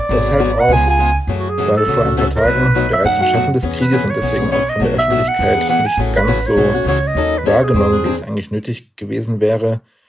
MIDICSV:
0, 0, Header, 1, 4, 480
1, 0, Start_track
1, 0, Tempo, 293542
1, 180, Time_signature, 4, 2, 24, 8
1, 13490, End_track
2, 0, Start_track
2, 0, Title_t, "Clarinet"
2, 0, Program_c, 0, 71
2, 0, Note_on_c, 0, 74, 91
2, 979, Note_on_c, 0, 78, 88
2, 1004, Note_off_c, 0, 74, 0
2, 1163, Note_off_c, 0, 78, 0
2, 1190, Note_on_c, 0, 80, 99
2, 1420, Note_off_c, 0, 80, 0
2, 1477, Note_on_c, 0, 80, 97
2, 1894, Note_off_c, 0, 80, 0
2, 2286, Note_on_c, 0, 66, 60
2, 2437, Note_on_c, 0, 68, 82
2, 2461, Note_off_c, 0, 66, 0
2, 2881, Note_off_c, 0, 68, 0
2, 2891, Note_on_c, 0, 69, 88
2, 3512, Note_off_c, 0, 69, 0
2, 3596, Note_on_c, 0, 69, 75
2, 3706, Note_off_c, 0, 69, 0
2, 3855, Note_on_c, 0, 71, 89
2, 4729, Note_off_c, 0, 71, 0
2, 4797, Note_on_c, 0, 76, 93
2, 4978, Note_off_c, 0, 76, 0
2, 4997, Note_on_c, 0, 78, 100
2, 5243, Note_off_c, 0, 78, 0
2, 5268, Note_on_c, 0, 78, 91
2, 5708, Note_off_c, 0, 78, 0
2, 6239, Note_on_c, 0, 71, 81
2, 6707, Note_on_c, 0, 73, 88
2, 6732, Note_off_c, 0, 71, 0
2, 7382, Note_off_c, 0, 73, 0
2, 7392, Note_on_c, 0, 73, 87
2, 7676, Note_on_c, 0, 75, 86
2, 7700, Note_off_c, 0, 73, 0
2, 7871, Note_off_c, 0, 75, 0
2, 8154, Note_on_c, 0, 76, 95
2, 8636, Note_on_c, 0, 78, 105
2, 8661, Note_off_c, 0, 76, 0
2, 9311, Note_off_c, 0, 78, 0
2, 9323, Note_on_c, 0, 78, 94
2, 9587, Note_on_c, 0, 80, 101
2, 9612, Note_off_c, 0, 78, 0
2, 9787, Note_off_c, 0, 80, 0
2, 10079, Note_on_c, 0, 71, 92
2, 10572, Note_on_c, 0, 73, 92
2, 10596, Note_off_c, 0, 71, 0
2, 11238, Note_off_c, 0, 73, 0
2, 11263, Note_on_c, 0, 73, 91
2, 11569, Note_on_c, 0, 75, 88
2, 11594, Note_off_c, 0, 73, 0
2, 12067, Note_on_c, 0, 71, 72
2, 12092, Note_off_c, 0, 75, 0
2, 12220, Note_on_c, 0, 73, 81
2, 12244, Note_off_c, 0, 71, 0
2, 12491, Note_on_c, 0, 68, 78
2, 12515, Note_off_c, 0, 73, 0
2, 13432, Note_off_c, 0, 68, 0
2, 13490, End_track
3, 0, Start_track
3, 0, Title_t, "Steel-string acoustic guitar"
3, 0, Program_c, 1, 25
3, 167, Note_on_c, 1, 50, 65
3, 174, Note_on_c, 1, 54, 69
3, 178, Note_on_c, 1, 59, 67
3, 182, Note_on_c, 1, 66, 67
3, 189, Note_on_c, 1, 68, 64
3, 478, Note_off_c, 1, 50, 0
3, 482, Note_off_c, 1, 54, 0
3, 484, Note_off_c, 1, 59, 0
3, 486, Note_off_c, 1, 66, 0
3, 490, Note_off_c, 1, 68, 0
3, 642, Note_on_c, 1, 50, 83
3, 647, Note_on_c, 1, 54, 89
3, 651, Note_on_c, 1, 66, 86
3, 655, Note_on_c, 1, 68, 83
3, 656, Note_on_c, 1, 59, 83
3, 818, Note_off_c, 1, 50, 0
3, 820, Note_off_c, 1, 54, 0
3, 822, Note_off_c, 1, 66, 0
3, 824, Note_off_c, 1, 68, 0
3, 825, Note_off_c, 1, 59, 0
3, 1129, Note_on_c, 1, 49, 65
3, 1139, Note_on_c, 1, 59, 65
3, 1143, Note_on_c, 1, 56, 61
3, 1152, Note_on_c, 1, 65, 69
3, 1153, Note_on_c, 1, 68, 75
3, 1391, Note_off_c, 1, 68, 0
3, 1396, Note_off_c, 1, 49, 0
3, 1402, Note_off_c, 1, 59, 0
3, 1403, Note_off_c, 1, 56, 0
3, 1404, Note_off_c, 1, 65, 0
3, 1410, Note_on_c, 1, 68, 54
3, 1424, Note_on_c, 1, 65, 52
3, 1443, Note_on_c, 1, 59, 46
3, 1602, Note_off_c, 1, 59, 0
3, 1610, Note_off_c, 1, 68, 0
3, 1613, Note_on_c, 1, 49, 77
3, 1617, Note_off_c, 1, 65, 0
3, 1617, Note_on_c, 1, 56, 82
3, 1621, Note_on_c, 1, 59, 80
3, 1633, Note_on_c, 1, 65, 87
3, 1634, Note_on_c, 1, 68, 93
3, 1783, Note_off_c, 1, 49, 0
3, 1785, Note_off_c, 1, 56, 0
3, 1787, Note_off_c, 1, 59, 0
3, 1793, Note_off_c, 1, 65, 0
3, 1794, Note_off_c, 1, 68, 0
3, 2104, Note_on_c, 1, 49, 70
3, 2110, Note_on_c, 1, 52, 66
3, 2114, Note_on_c, 1, 57, 65
3, 2118, Note_on_c, 1, 61, 68
3, 2118, Note_on_c, 1, 66, 71
3, 2407, Note_off_c, 1, 49, 0
3, 2410, Note_off_c, 1, 52, 0
3, 2412, Note_off_c, 1, 57, 0
3, 2414, Note_off_c, 1, 61, 0
3, 2414, Note_off_c, 1, 66, 0
3, 2579, Note_on_c, 1, 49, 83
3, 2587, Note_on_c, 1, 52, 80
3, 2589, Note_on_c, 1, 61, 85
3, 2590, Note_on_c, 1, 57, 87
3, 2605, Note_on_c, 1, 66, 82
3, 2746, Note_off_c, 1, 49, 0
3, 2750, Note_off_c, 1, 52, 0
3, 2751, Note_off_c, 1, 61, 0
3, 2752, Note_off_c, 1, 57, 0
3, 2759, Note_off_c, 1, 66, 0
3, 3069, Note_on_c, 1, 49, 62
3, 3069, Note_on_c, 1, 52, 68
3, 3077, Note_on_c, 1, 57, 70
3, 3084, Note_on_c, 1, 61, 71
3, 3087, Note_on_c, 1, 66, 72
3, 3326, Note_off_c, 1, 49, 0
3, 3326, Note_off_c, 1, 52, 0
3, 3331, Note_off_c, 1, 57, 0
3, 3334, Note_off_c, 1, 61, 0
3, 3335, Note_off_c, 1, 66, 0
3, 3352, Note_on_c, 1, 66, 54
3, 3371, Note_on_c, 1, 61, 50
3, 3386, Note_on_c, 1, 57, 47
3, 3535, Note_off_c, 1, 57, 0
3, 3535, Note_off_c, 1, 61, 0
3, 3541, Note_off_c, 1, 66, 0
3, 3544, Note_on_c, 1, 49, 78
3, 3546, Note_on_c, 1, 52, 77
3, 3554, Note_on_c, 1, 61, 87
3, 3555, Note_on_c, 1, 57, 93
3, 3560, Note_on_c, 1, 66, 83
3, 3709, Note_off_c, 1, 49, 0
3, 3710, Note_off_c, 1, 52, 0
3, 3714, Note_off_c, 1, 57, 0
3, 3714, Note_off_c, 1, 61, 0
3, 3716, Note_off_c, 1, 66, 0
3, 4042, Note_on_c, 1, 47, 65
3, 4045, Note_on_c, 1, 54, 65
3, 4052, Note_on_c, 1, 57, 68
3, 4057, Note_on_c, 1, 63, 65
3, 4059, Note_on_c, 1, 66, 76
3, 4336, Note_off_c, 1, 47, 0
3, 4337, Note_off_c, 1, 54, 0
3, 4341, Note_off_c, 1, 57, 0
3, 4344, Note_off_c, 1, 63, 0
3, 4345, Note_off_c, 1, 66, 0
3, 4494, Note_on_c, 1, 47, 79
3, 4504, Note_on_c, 1, 54, 83
3, 4508, Note_on_c, 1, 57, 77
3, 4514, Note_on_c, 1, 66, 82
3, 4518, Note_on_c, 1, 63, 81
3, 4664, Note_off_c, 1, 47, 0
3, 4669, Note_off_c, 1, 54, 0
3, 4671, Note_off_c, 1, 57, 0
3, 4674, Note_off_c, 1, 66, 0
3, 4676, Note_off_c, 1, 63, 0
3, 4974, Note_on_c, 1, 47, 58
3, 4976, Note_on_c, 1, 54, 67
3, 4982, Note_on_c, 1, 57, 68
3, 4989, Note_on_c, 1, 63, 65
3, 4997, Note_on_c, 1, 66, 67
3, 5231, Note_off_c, 1, 66, 0
3, 5239, Note_off_c, 1, 47, 0
3, 5240, Note_off_c, 1, 54, 0
3, 5243, Note_off_c, 1, 57, 0
3, 5246, Note_off_c, 1, 63, 0
3, 5250, Note_on_c, 1, 66, 49
3, 5266, Note_on_c, 1, 63, 51
3, 5281, Note_on_c, 1, 57, 47
3, 5450, Note_off_c, 1, 66, 0
3, 5451, Note_on_c, 1, 47, 80
3, 5454, Note_off_c, 1, 57, 0
3, 5454, Note_off_c, 1, 63, 0
3, 5464, Note_on_c, 1, 54, 77
3, 5473, Note_on_c, 1, 63, 83
3, 5474, Note_on_c, 1, 57, 76
3, 5482, Note_on_c, 1, 66, 82
3, 5622, Note_off_c, 1, 47, 0
3, 5629, Note_off_c, 1, 54, 0
3, 5634, Note_off_c, 1, 57, 0
3, 5634, Note_off_c, 1, 63, 0
3, 5638, Note_off_c, 1, 66, 0
3, 5926, Note_on_c, 1, 52, 59
3, 5936, Note_on_c, 1, 59, 67
3, 5940, Note_on_c, 1, 61, 62
3, 5945, Note_on_c, 1, 68, 72
3, 6238, Note_off_c, 1, 52, 0
3, 6243, Note_off_c, 1, 59, 0
3, 6245, Note_off_c, 1, 61, 0
3, 6248, Note_off_c, 1, 68, 0
3, 6413, Note_on_c, 1, 52, 71
3, 6415, Note_on_c, 1, 59, 75
3, 6422, Note_on_c, 1, 61, 78
3, 6430, Note_on_c, 1, 68, 76
3, 6584, Note_off_c, 1, 52, 0
3, 6584, Note_off_c, 1, 59, 0
3, 6588, Note_off_c, 1, 61, 0
3, 6592, Note_off_c, 1, 68, 0
3, 6896, Note_on_c, 1, 52, 60
3, 6917, Note_on_c, 1, 59, 66
3, 6919, Note_on_c, 1, 61, 74
3, 6921, Note_on_c, 1, 68, 70
3, 7159, Note_off_c, 1, 68, 0
3, 7160, Note_off_c, 1, 52, 0
3, 7170, Note_off_c, 1, 59, 0
3, 7171, Note_off_c, 1, 61, 0
3, 7178, Note_on_c, 1, 68, 50
3, 7200, Note_on_c, 1, 61, 52
3, 7211, Note_on_c, 1, 59, 42
3, 7363, Note_off_c, 1, 59, 0
3, 7370, Note_off_c, 1, 61, 0
3, 7374, Note_off_c, 1, 68, 0
3, 7375, Note_on_c, 1, 52, 76
3, 7383, Note_on_c, 1, 59, 83
3, 7389, Note_on_c, 1, 61, 92
3, 7394, Note_on_c, 1, 68, 82
3, 7544, Note_off_c, 1, 52, 0
3, 7548, Note_off_c, 1, 59, 0
3, 7552, Note_off_c, 1, 61, 0
3, 7554, Note_off_c, 1, 68, 0
3, 7855, Note_on_c, 1, 47, 62
3, 7866, Note_on_c, 1, 54, 69
3, 7872, Note_on_c, 1, 57, 73
3, 7878, Note_on_c, 1, 62, 63
3, 7878, Note_on_c, 1, 66, 71
3, 8162, Note_off_c, 1, 47, 0
3, 8168, Note_off_c, 1, 54, 0
3, 8171, Note_off_c, 1, 57, 0
3, 8174, Note_off_c, 1, 62, 0
3, 8174, Note_off_c, 1, 66, 0
3, 8341, Note_on_c, 1, 47, 84
3, 8346, Note_on_c, 1, 54, 78
3, 8348, Note_on_c, 1, 57, 82
3, 8358, Note_on_c, 1, 62, 84
3, 8361, Note_on_c, 1, 66, 92
3, 8507, Note_off_c, 1, 47, 0
3, 8510, Note_off_c, 1, 54, 0
3, 8511, Note_off_c, 1, 57, 0
3, 8516, Note_off_c, 1, 62, 0
3, 8517, Note_off_c, 1, 66, 0
3, 8827, Note_on_c, 1, 52, 66
3, 8840, Note_on_c, 1, 59, 64
3, 8844, Note_on_c, 1, 62, 70
3, 8851, Note_on_c, 1, 68, 73
3, 9082, Note_off_c, 1, 68, 0
3, 9085, Note_off_c, 1, 52, 0
3, 9092, Note_off_c, 1, 59, 0
3, 9094, Note_off_c, 1, 62, 0
3, 9102, Note_on_c, 1, 68, 62
3, 9114, Note_on_c, 1, 62, 54
3, 9138, Note_on_c, 1, 59, 47
3, 9293, Note_off_c, 1, 59, 0
3, 9296, Note_off_c, 1, 68, 0
3, 9300, Note_on_c, 1, 52, 85
3, 9302, Note_off_c, 1, 62, 0
3, 9312, Note_on_c, 1, 59, 91
3, 9323, Note_on_c, 1, 68, 85
3, 9325, Note_on_c, 1, 62, 85
3, 9467, Note_off_c, 1, 52, 0
3, 9473, Note_off_c, 1, 59, 0
3, 9478, Note_off_c, 1, 68, 0
3, 9479, Note_off_c, 1, 62, 0
3, 9794, Note_on_c, 1, 49, 64
3, 9797, Note_on_c, 1, 57, 73
3, 9800, Note_on_c, 1, 52, 68
3, 9808, Note_on_c, 1, 61, 77
3, 9812, Note_on_c, 1, 66, 72
3, 10092, Note_off_c, 1, 49, 0
3, 10093, Note_off_c, 1, 57, 0
3, 10095, Note_off_c, 1, 52, 0
3, 10099, Note_off_c, 1, 61, 0
3, 10101, Note_off_c, 1, 66, 0
3, 10256, Note_on_c, 1, 49, 81
3, 10262, Note_on_c, 1, 52, 83
3, 10268, Note_on_c, 1, 57, 79
3, 10273, Note_on_c, 1, 66, 96
3, 10276, Note_on_c, 1, 61, 90
3, 10424, Note_off_c, 1, 49, 0
3, 10428, Note_off_c, 1, 52, 0
3, 10431, Note_off_c, 1, 57, 0
3, 10433, Note_off_c, 1, 66, 0
3, 10435, Note_off_c, 1, 61, 0
3, 10740, Note_on_c, 1, 49, 62
3, 10742, Note_on_c, 1, 52, 67
3, 10746, Note_on_c, 1, 57, 72
3, 10754, Note_on_c, 1, 61, 71
3, 10762, Note_on_c, 1, 66, 70
3, 11001, Note_off_c, 1, 49, 0
3, 11001, Note_off_c, 1, 66, 0
3, 11002, Note_off_c, 1, 52, 0
3, 11004, Note_off_c, 1, 57, 0
3, 11008, Note_off_c, 1, 61, 0
3, 11021, Note_on_c, 1, 66, 61
3, 11034, Note_on_c, 1, 61, 52
3, 11052, Note_on_c, 1, 57, 48
3, 11215, Note_off_c, 1, 66, 0
3, 11222, Note_off_c, 1, 61, 0
3, 11228, Note_on_c, 1, 49, 83
3, 11230, Note_off_c, 1, 57, 0
3, 11245, Note_on_c, 1, 52, 89
3, 11248, Note_on_c, 1, 57, 82
3, 11250, Note_on_c, 1, 61, 87
3, 11259, Note_on_c, 1, 66, 87
3, 11390, Note_off_c, 1, 49, 0
3, 11399, Note_off_c, 1, 52, 0
3, 11400, Note_off_c, 1, 57, 0
3, 11401, Note_off_c, 1, 61, 0
3, 11406, Note_off_c, 1, 66, 0
3, 11715, Note_on_c, 1, 54, 66
3, 11716, Note_on_c, 1, 51, 68
3, 11724, Note_on_c, 1, 61, 74
3, 11732, Note_on_c, 1, 63, 72
3, 11740, Note_on_c, 1, 69, 80
3, 12012, Note_off_c, 1, 51, 0
3, 12012, Note_off_c, 1, 54, 0
3, 12017, Note_off_c, 1, 61, 0
3, 12020, Note_off_c, 1, 63, 0
3, 12025, Note_off_c, 1, 69, 0
3, 12190, Note_on_c, 1, 51, 85
3, 12198, Note_on_c, 1, 61, 90
3, 12201, Note_on_c, 1, 54, 81
3, 12208, Note_on_c, 1, 63, 88
3, 12211, Note_on_c, 1, 69, 82
3, 12351, Note_off_c, 1, 51, 0
3, 12355, Note_off_c, 1, 61, 0
3, 12357, Note_off_c, 1, 54, 0
3, 12360, Note_off_c, 1, 63, 0
3, 12362, Note_off_c, 1, 69, 0
3, 12670, Note_on_c, 1, 52, 59
3, 12680, Note_on_c, 1, 60, 66
3, 12690, Note_on_c, 1, 62, 68
3, 12698, Note_on_c, 1, 68, 71
3, 12922, Note_off_c, 1, 68, 0
3, 12927, Note_off_c, 1, 52, 0
3, 12932, Note_off_c, 1, 60, 0
3, 12937, Note_off_c, 1, 62, 0
3, 12942, Note_on_c, 1, 68, 59
3, 12956, Note_on_c, 1, 62, 55
3, 12968, Note_on_c, 1, 60, 48
3, 13136, Note_off_c, 1, 68, 0
3, 13142, Note_off_c, 1, 60, 0
3, 13143, Note_off_c, 1, 62, 0
3, 13150, Note_on_c, 1, 52, 76
3, 13162, Note_on_c, 1, 60, 84
3, 13172, Note_on_c, 1, 62, 89
3, 13175, Note_on_c, 1, 68, 80
3, 13312, Note_off_c, 1, 52, 0
3, 13318, Note_off_c, 1, 60, 0
3, 13322, Note_off_c, 1, 62, 0
3, 13324, Note_off_c, 1, 68, 0
3, 13490, End_track
4, 0, Start_track
4, 0, Title_t, "Upright bass"
4, 0, Program_c, 2, 32
4, 149, Note_on_c, 2, 32, 84
4, 929, Note_off_c, 2, 32, 0
4, 1121, Note_on_c, 2, 37, 86
4, 1896, Note_off_c, 2, 37, 0
4, 2082, Note_on_c, 2, 42, 82
4, 2857, Note_off_c, 2, 42, 0
4, 3051, Note_on_c, 2, 37, 81
4, 3823, Note_off_c, 2, 37, 0
4, 4000, Note_on_c, 2, 35, 81
4, 4776, Note_off_c, 2, 35, 0
4, 4976, Note_on_c, 2, 42, 78
4, 5745, Note_off_c, 2, 42, 0
4, 5928, Note_on_c, 2, 40, 82
4, 6701, Note_off_c, 2, 40, 0
4, 6893, Note_on_c, 2, 35, 80
4, 7663, Note_off_c, 2, 35, 0
4, 7844, Note_on_c, 2, 35, 86
4, 8618, Note_off_c, 2, 35, 0
4, 8814, Note_on_c, 2, 40, 83
4, 9584, Note_off_c, 2, 40, 0
4, 9766, Note_on_c, 2, 33, 88
4, 10539, Note_off_c, 2, 33, 0
4, 10727, Note_on_c, 2, 35, 78
4, 11140, Note_off_c, 2, 35, 0
4, 11197, Note_on_c, 2, 37, 80
4, 11614, Note_off_c, 2, 37, 0
4, 11687, Note_on_c, 2, 39, 82
4, 12460, Note_off_c, 2, 39, 0
4, 12654, Note_on_c, 2, 40, 79
4, 13424, Note_off_c, 2, 40, 0
4, 13490, End_track
0, 0, End_of_file